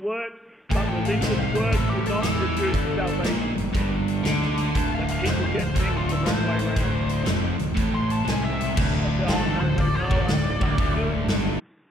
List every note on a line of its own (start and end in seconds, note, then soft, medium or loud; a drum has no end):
0.70 1.18 A1 medium
0.70 1.20 A2 medium
0.70 0.88 A5 medium
0.70 kick medium
0.70 closed hi-hat medium
0.89 1.05 G5 medium
1.05 1.22 F5 medium
1.05 closed hi-hat medium
1.21 1.52 C2 medium
1.21 1.53 C3 medium
1.21 1.39 C5 medium
1.21 snare medium
1.21 closed hi-hat medium
1.39 1.55 F5 medium
1.54 1.71 A1 medium
1.54 1.69 A2 medium
1.54 1.72 C5 medium
1.54 closed hi-hat medium
1.71 2.19 A1 medium
1.71 2.22 A2 medium
1.71 1.89 A4 medium
1.71 kick medium
1.71 closed hi-hat medium
1.89 2.06 G4 medium
2.06 2.22 A4 medium
2.06 closed hi-hat soft
2.22 2.70 E2 medium
2.22 2.72 E3 medium
2.22 3.21 A4 medium
2.22 snare medium
2.22 closed hi-hat medium
2.56 closed hi-hat medium
2.72 3.20 G1 medium
2.72 3.23 G2 medium
2.72 kick medium
2.72 closed hi-hat medium
3.07 closed hi-hat medium
3.23 3.54 A#1 medium
3.23 3.55 A#2 medium
3.23 snare loud
3.23 closed hi-hat medium
3.56 3.73 G1 medium
3.56 3.70 G2 medium
3.56 closed hi-hat soft
3.73 4.21 G1 medium
3.73 4.23 G2 loud
3.73 kick medium
3.73 closed hi-hat medium
4.08 closed hi-hat soft
4.23 4.71 D2 medium
4.23 4.74 D3 medium
4.23 snare loud
4.23 closed hi-hat medium
4.42 snare soft
4.58 closed hi-hat medium
4.74 5.22 D1 medium
4.74 5.23 D2 medium
4.74 4.92 A5 loud
4.74 kick medium
4.74 closed hi-hat medium
4.95 5.09 F5 medium
5.08 5.26 F5 medium
5.08 closed hi-hat soft
5.24 5.56 F1 medium
5.24 5.56 F2 medium
5.24 snare loud
5.24 closed hi-hat medium
5.29 5.44 C5 medium
5.46 5.60 F5 medium
5.57 5.74 D1 medium
5.57 5.72 D2 medium
5.57 closed hi-hat medium
5.62 5.79 C5 medium
5.74 6.23 D1 medium
5.74 6.25 D2 medium
5.74 kick medium
5.74 closed hi-hat medium
5.79 5.94 A4 medium
5.97 6.11 F4 medium
6.09 6.27 A4 medium
6.09 closed hi-hat medium
6.25 6.73 A1 medium
6.25 6.75 A2 loud
6.25 7.24 C5 medium
6.25 snare medium
6.25 closed hi-hat medium
6.59 closed hi-hat medium
6.76 7.23 D1 medium
6.76 7.25 D2 medium
6.76 kick medium
6.76 closed hi-hat medium
7.09 closed hi-hat medium
7.25 7.57 F1 medium
7.25 7.58 F2 medium
7.25 snare loud
7.25 closed hi-hat medium
7.58 7.75 D1 medium
7.58 7.73 D2 medium
7.58 closed hi-hat medium
7.74 8.24 A1 medium
7.74 8.24 A2 loud
7.74 kick medium
7.74 closed hi-hat medium
7.95 8.10 C6 medium
8.10 8.27 A5 medium
8.10 closed hi-hat soft
8.25 8.74 C2 medium
8.25 8.75 C3 loud
8.25 8.44 G#5 medium
8.25 snare medium
8.25 closed hi-hat medium
8.44 8.76 E5 medium
8.61 closed hi-hat medium
8.75 9.24 D1 medium
8.75 9.26 D2 loud
8.75 kick loud
8.75 crash medium
9.27 9.58 G1 medium
9.27 9.59 G2 medium
9.27 9.62 F#4 medium
9.27 9.60 A4 medium
9.27 snare loud
9.27 open hi-hat medium
9.60 9.76 D1 medium
9.60 9.74 D2 medium
9.60 9.80 C5 medium
9.64 9.78 A4 medium
9.77 10.08 D1 medium
9.77 10.04 D2 medium
9.77 9.95 A4 medium
9.77 9.95 D5 medium
9.77 kick medium
9.77 open hi-hat soft
9.96 10.92 A4 medium
9.96 10.93 D5 medium
10.10 10.26 F1 medium
10.10 10.27 F2 loud
10.10 kick loud
10.27 10.58 D1 medium
10.27 10.54 D2 medium
10.27 snare loud
10.27 open hi-hat soft
10.61 10.77 D1 medium
10.61 10.76 D2 medium
10.61 kick loud
10.77 11.25 D1 medium
10.77 11.27 D2 loud
10.77 kick loud
10.77 open hi-hat medium
11.27 11.58 G1 medium
11.27 11.61 G2 medium
11.27 snare loud
11.27 open hi-hat soft